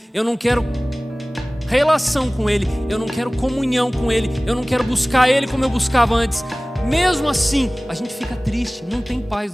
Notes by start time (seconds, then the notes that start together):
0.50 C2 C3 A#3 D#4 D5, kick, closed hi-hat
0.74 closed hi-hat
0.92 closed hi-hat
1.20 closed hi-hat
1.35 A#1, cross-stick, closed hi-hat
1.61 closed hi-hat
1.79 cross-stick, closed hi-hat
2.05 A#1, cross-stick, closed hi-hat
2.21 C2, closed hi-hat
2.48 closed hi-hat
2.63 C2 C3 A#3 D#4, kick, closed hi-hat
2.67 G4
2.91 closed hi-hat
3.07 cross-stick, closed hi-hat
3.33 kick, closed hi-hat
3.49 closed hi-hat
3.76 closed hi-hat
3.93 C2 C3 A#3 D#4 G4, kick, closed hi-hat
4.17 closed hi-hat
4.35 kick, closed hi-hat
4.63 closed hi-hat
4.78 A#1, cross-stick, closed hi-hat
5.05 closed hi-hat
5.22 A#5, closed hi-hat
5.48 A#1, cross-stick, closed hi-hat
5.63 C2 G5, closed hi-hat
5.90 closed hi-hat
6.05 C2 G5 D#6, kick, closed hi-hat
6.33 D#5 C6, closed hi-hat
6.50 D5 F5 A#5, cross-stick, closed hi-hat
6.75 A#4 D#5 G5, kick, closed hi-hat
6.91 G#1 G#3 F#4 D#5, kick, closed hi-hat
6.95 A#4 B4
7.18 closed hi-hat
7.35 kick, closed hi-hat
7.60 closed hi-hat
7.77 closed hi-hat
8.05 closed hi-hat
8.21 A#1, cross-stick, closed hi-hat
8.47 closed hi-hat
8.65 cross-stick, closed hi-hat
8.91 G#1, cross-stick, closed hi-hat
9.06 G#1, closed hi-hat